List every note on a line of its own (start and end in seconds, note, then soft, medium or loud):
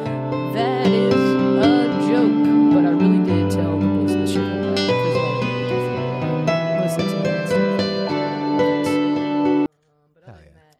0.06 1.61 C3 medium
0.32 1.61 C5 soft
0.58 1.61 G4 soft
0.84 1.38 G3 medium
0.84 1.11 D4 loud
1.11 1.63 C4 loud
1.39 1.91 G3 soft
1.63 2.16 D3 medium
1.63 3.26 D4 loud
1.92 2.17 G3 soft
2.17 2.71 D3 medium
2.17 2.43 A3 soft
2.44 3.23 A3 soft
2.71 2.99 E3 medium
3.00 3.27 F#3 medium
3.27 4.89 G2 medium
3.27 3.80 G3 soft
3.27 4.62 D4 soft
3.27 4.88 B4 soft
3.81 4.34 G3 medium
4.08 4.35 F#4 medium
4.35 4.89 G3 medium
4.35 4.89 G4 medium
4.63 4.76 C4 soft
4.76 4.89 D4 soft
4.88 5.95 B2 medium
4.88 5.14 B4 loud
5.15 5.41 C5 medium
5.42 6.45 B3 medium
5.42 6.47 B4 medium
5.71 6.46 F#4 soft
5.97 6.22 C3 medium
6.22 6.48 D#3 medium
6.47 8.04 E3 medium
6.47 7.54 E5 loud
6.99 7.54 G3 medium
6.99 7.24 D5 medium
7.25 7.50 C5 medium
7.50 7.78 B4 medium
7.55 8.07 G3 medium
7.79 8.59 D5 loud
8.09 9.66 D3 medium
8.09 8.60 D4 soft
8.09 9.44 F#4 soft
8.09 8.86 A4 soft
8.59 9.15 D4 medium
8.59 9.42 B4 medium
8.86 9.66 A4 medium
9.16 9.66 D4 medium
9.45 9.66 F#4 soft